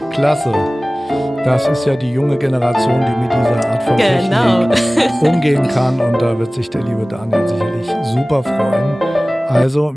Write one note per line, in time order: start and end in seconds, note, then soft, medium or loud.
0.00 0.51 E3 soft
0.00 0.51 E4 soft
0.00 0.52 G4 soft
0.00 0.14 C5 medium
0.15 0.28 E5 medium
0.28 0.41 F5 medium
0.40 0.55 G5 medium
0.53 1.08 D3 medium
0.53 1.06 A3 soft
0.53 1.06 D4 soft
0.53 1.06 F4 soft
0.53 0.82 A5 medium
0.82 1.10 G5 medium
1.10 1.64 C#3 medium
1.10 1.61 A3 soft
1.10 1.62 E4 soft
1.10 1.62 A4 soft
1.10 1.37 F5 medium
1.38 1.52 E5 medium
1.53 1.66 C#5 medium
1.65 2.19 D3 medium
1.65 2.61 D5 medium
2.20 2.71 A3 soft
2.20 2.72 F4 soft
2.20 2.72 A4 soft
2.62 2.75 F5 medium
2.75 3.29 A2 medium
2.75 3.26 A3 soft
2.75 3.26 F4 soft
2.75 3.27 A4 soft
2.75 2.89 A5 medium
2.89 3.03 F5 medium
3.01 3.29 G5 medium
3.30 3.84 A2 medium
3.30 3.82 A3 soft
3.30 3.83 C#4 soft
3.30 3.83 G4 soft
3.30 3.44 F5 medium
3.45 3.58 D5 medium
3.58 3.86 E5 medium
3.86 4.40 D3 medium
3.86 4.38 A3 soft
3.86 4.38 D4 soft
3.86 4.39 F4 soft
3.86 4.14 G5 medium
4.14 4.42 F5 medium
4.42 4.97 A#2 medium
4.42 4.95 A#3 soft
4.42 4.95 D4 soft
4.42 4.95 F4 soft
4.42 4.70 E5 medium
4.70 4.99 D5 medium
4.99 5.54 B2 medium
4.99 5.27 G5 medium
5.26 5.55 F5 medium
5.55 6.11 G3 soft
5.55 6.11 D4 soft
5.55 6.11 F4 soft
5.55 6.00 E5 medium
6.00 6.15 D5 medium
6.14 6.72 C3 medium
6.14 6.70 A3 soft
6.14 6.70 C4 soft
6.14 6.71 F4 soft
6.14 7.04 C5 medium
6.74 7.31 C3 medium
6.74 7.29 G3 soft
6.74 7.29 C4 soft
6.74 7.29 E4 soft
7.33 7.78 F3 medium
7.33 8.41 C4 soft
7.33 7.61 D5 medium
7.61 7.89 C5 medium
7.88 8.34 A3 medium
7.88 8.16 G5 medium
8.17 8.45 F5 medium
8.45 8.90 G3 medium
8.45 9.53 C4 soft
8.45 8.59 E5 medium
8.59 8.73 C5 medium
8.73 9.01 D5 medium
9.01 9.45 E3 medium
9.01 9.15 C5 medium
9.15 9.29 D5 medium
9.28 9.56 E5 medium
9.55 9.63 F3 medium
9.55 9.63 C4 soft
9.55 9.63 D5 medium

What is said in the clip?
klasse. Das ist ja die junge Generation, die mit dieser Art von genau. Technik umgehen kann. Und da wird sich der liebe Daniel sicherlich super freuen. Also,